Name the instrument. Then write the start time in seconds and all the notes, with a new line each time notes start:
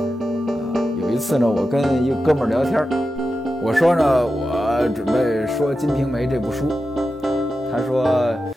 fm electric piano
Already playing: G2 A#3 G4 A4 D5
0.20 A#3 G4 A4 D5
0.47 A#3 G4 A4 D5
0.75 A#3 G4 A4 D5
1.02 A#3 G4 A4 D5
1.29 A#3 G4 A4 D5
1.56 A#3 G4 A4 D5
1.83 F2 C4 G4 A4 F5
2.10 C4 G4 A4 F5
2.37 C4 G4 A4 F5
2.64 C4 G4 A4 F5
2.91 C4 G4 A4 F5
3.18 C4 G4 A4 F5
3.45 C4 G4 A4 F5
3.72 C4 G4 A4 F5
3.99 D2 D3 D4 F4 A4 E5
4.26 D4 F4 A4 E5
4.53 D4 F4 A4 E5
4.80 D4 F4 A4 E5
5.07 D4 F4 A4 E5
5.48 A4 D5
5.62 C5 F5
5.76 E5 A5
5.88 C2 C3 D4 G4 C5 E5
6.43 D4 G4 C5 E5
6.69 D4 G4 C5 E5
6.96 D4 G4 C5 E5
7.23 D4 G4 C5 E5
7.50 D4 G4 C5 E5
7.77 D4 G4 C5 E5
8.04 G2 D4 A4 A#4 G5